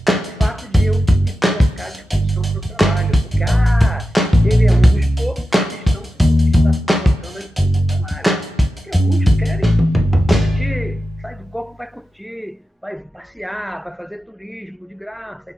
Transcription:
0.08 snare loud
0.08 clap loud
0.24 closed hi-hat medium
0.41 kick medium
0.41 snare soft
0.41 closed hi-hat medium
0.58 closed hi-hat medium
0.74 1.04 F#1 medium
0.74 kick medium
0.74 closed hi-hat medium
0.93 closed hi-hat soft
1.07 1.24 F#1 loud
1.07 kick loud
1.07 closed hi-hat medium
1.27 closed hi-hat medium
1.43 snare loud
1.43 clap medium
1.60 kick loud
1.60 closed hi-hat medium
1.78 open hi-hat medium
1.95 closed hi-hat medium
2.11 2.56 G1 loud
2.11 closed hi-hat medium
2.29 closed hi-hat soft
2.44 closed hi-hat medium
2.63 muted fingered electric bass stroke medium
2.63 closed hi-hat soft
2.80 3.09 G1 medium
2.80 snare loud
2.80 clap medium
2.97 closed hi-hat soft
3.13 kick medium
3.13 closed hi-hat medium
3.31 3.46 G1 medium
3.31 closed hi-hat soft
3.47 3.83 A1 loud
3.47 closed hi-hat medium
3.66 closed hi-hat soft
3.81 3.97 G1 loud
3.81 kick loud
3.81 closed hi-hat medium
4.00 closed hi-hat soft
4.16 snare loud
4.16 clap medium
4.33 4.47 A1 medium
4.33 kick loud
4.33 closed hi-hat medium
4.51 4.85 A#1 medium
4.51 closed hi-hat medium
4.68 snare soft
4.68 closed hi-hat medium
4.84 5.28 C#2 loud
4.84 kick loud
4.84 closed hi-hat medium
5.02 closed hi-hat soft
5.17 closed hi-hat medium
5.36 muted fingered electric bass stroke medium
5.36 closed hi-hat soft
5.54 snare loud
5.54 clap loud
5.70 closed hi-hat medium
5.86 kick medium
5.86 closed hi-hat medium
6.04 closed hi-hat soft
6.20 6.49 D#2 loud
6.20 kick medium
6.20 closed hi-hat medium
6.39 closed hi-hat soft
6.53 6.70 D#2 loud
6.53 kick medium
6.53 closed hi-hat medium
6.73 closed hi-hat soft
6.89 snare loud
6.89 clap medium
7.06 kick loud
7.06 closed hi-hat soft
7.23 open hi-hat medium
7.41 closed hi-hat medium
7.56 8.01 F#1 loud
7.56 closed hi-hat medium
7.74 closed hi-hat soft
7.89 closed hi-hat medium
8.08 muted fingered electric bass stroke medium
8.08 closed hi-hat soft
8.25 snare loud
8.25 clap loud
8.42 closed hi-hat soft
8.59 kick medium
8.59 closed hi-hat medium
8.77 closed hi-hat soft
8.93 9.22 F#2 loud
8.93 closed hi-hat medium
9.12 closed hi-hat soft
9.26 9.56 G#1 loud
9.26 kick loud
9.26 closed hi-hat medium
9.46 closed hi-hat soft
9.63 9.77 A1 medium
9.63 snare medium
9.79 high tom medium
9.95 10.25 F#1 loud
9.95 mid tom loud
10.13 floor tom loud
10.29 13.40 G#1 loud
10.29 snare loud
10.29 floor tom loud
10.29 splash medium

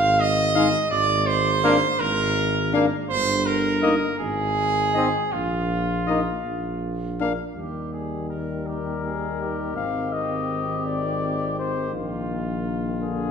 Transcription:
0.00 0.74 G#1 medium
0.00 0.21 F5 loud
0.20 0.90 D#5 loud
0.55 0.69 G#3 medium
0.55 0.69 D#4 medium
0.55 0.68 F5 medium
0.91 1.82 G#1 medium
0.91 1.28 D5 loud
1.27 2.01 C5 loud
1.64 1.77 A#3 medium
1.64 1.77 D4 medium
1.64 1.77 F5 medium
2.00 2.92 G#1 medium
2.00 2.82 A#4 loud
2.73 2.87 A#3 medium
2.73 2.86 D4 medium
2.73 2.86 F5 medium
3.09 4.02 G1 medium
3.09 3.48 C5 loud
3.46 4.18 A#4 medium
3.82 3.96 A#3 medium
3.82 3.96 D#4 medium
3.82 3.96 D#5 medium
4.19 5.14 G#1 medium
4.19 5.34 G#4 loud
4.93 5.09 C4 medium
4.93 5.08 D#4 medium
4.93 5.07 D#5 medium
5.33 6.27 A#1 medium
5.33 7.21 F4 medium
6.07 6.22 A#3 medium
6.07 6.21 D#4 medium
6.07 6.20 D#5 medium
6.45 7.39 A#1 medium
7.20 7.34 A#3 medium
7.20 7.34 D4 medium
7.20 7.33 F5 medium
7.56 9.77 D#2 soft
7.56 13.02 D#3 soft
7.56 9.72 G3 soft
7.56 7.91 G4 soft
7.93 8.29 G#4 soft
8.30 8.68 A#4 soft
8.66 9.03 G4 soft
8.66 9.72 A#4 soft
9.04 9.42 G#4 soft
9.41 11.93 G4 medium
9.76 11.95 G#1 soft
9.76 11.89 C4 medium
9.76 10.14 F5 medium
10.13 10.85 D#5 medium
10.86 11.57 D5 medium
11.59 11.94 C5 medium
11.93 13.31 A#1 medium
11.93 13.31 A#3 medium
11.93 13.31 F4 medium
13.01 13.31 D3 medium
13.01 13.31 G#4 medium

